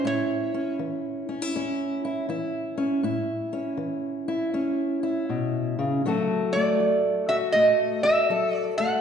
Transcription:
0.00 0.54 C#4 medium
0.04 0.74 A2 medium
0.04 1.28 E4 medium
0.04 0.76 C#5 medium
0.54 1.29 C#4 medium
0.79 1.49 E3 medium
1.29 1.42 C#4 medium
1.42 2.03 E4 medium
1.55 2.24 E2 medium
1.55 2.76 C#4 medium
2.05 2.28 E4 medium
2.29 2.98 E3 medium
2.29 3.01 E4 medium
2.78 3.00 C#4 medium
3.03 3.73 A2 medium
3.03 4.27 E4 medium
3.53 4.53 C#4 medium
3.77 4.47 E3 medium
4.28 5.02 E4 medium
4.54 5.23 E2 medium
4.54 6.00 C#4 medium
5.03 6.00 E4 medium
5.29 5.78 B2 medium
5.79 6.04 C#3 medium
6.05 6.74 D3 medium
6.05 6.80 F#3 medium
6.05 6.55 A3 medium
6.05 7.29 F#4 medium
6.05 8.30 A4 medium
6.53 7.54 A3 medium
6.53 7.30 D5 medium
6.80 7.49 F#3 medium
7.29 8.04 F#4 medium
7.29 7.35 E5 medium
7.52 8.23 A2 medium
7.52 8.79 A3 medium
7.52 8.03 D#5 medium
8.03 9.00 F#4 medium
8.03 8.55 E5 medium
8.30 8.99 F#3 medium
8.30 9.00 A4 medium
8.55 8.74 D5 medium
8.78 9.00 A3 medium
8.78 9.00 F#5 medium

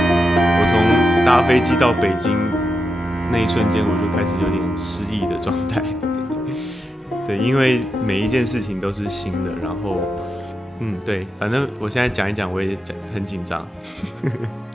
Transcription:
0.00 2.22 F2 medium
0.00 0.36 G4 loud
0.00 0.39 D#5 medium
0.00 0.88 G6 medium
0.00 1.74 A#6 medium
0.09 0.28 F4 medium
0.36 0.74 F4 medium
0.36 1.72 G5 medium
0.62 1.45 F4 medium
0.90 1.09 D#4 medium
0.90 2.48 G6 soft
1.17 1.54 F4 medium
1.44 1.98 D#4 medium
1.70 1.90 D#4 medium
1.70 2.48 F6 medium
1.98 2.17 F4 medium
2.24 5.99 F2 medium
2.24 2.43 C4 medium
2.52 2.90 D#4 medium
3.33 3.52 F4 medium
3.60 3.78 C4 medium
3.86 4.05 D#4 medium
4.14 4.33 C4 medium
4.40 4.78 D#4 medium
5.22 5.41 F4 medium
5.48 5.67 C4 medium
5.75 5.94 D#4 soft
6.03 6.22 C4 medium
6.30 6.67 D#4 medium
7.11 7.30 F4 medium
7.39 7.58 C4 medium
7.66 7.85 D#4 soft
7.94 8.13 C4 medium
8.21 8.60 D#4 soft
9.06 9.25 F4 soft
9.33 9.53 C4 medium
9.62 9.82 D#4 soft
9.90 13.19 F4 soft
9.90 13.22 A4 soft
9.98 13.26 C5 soft
10.02 13.31 F5 soft

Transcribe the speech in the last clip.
我从搭飞机到北京那一瞬间，我就开始有点失忆的状态。对，因为每一件事情都是新的，然后。嗯，对，反正我现在讲一讲，我也讲很紧张。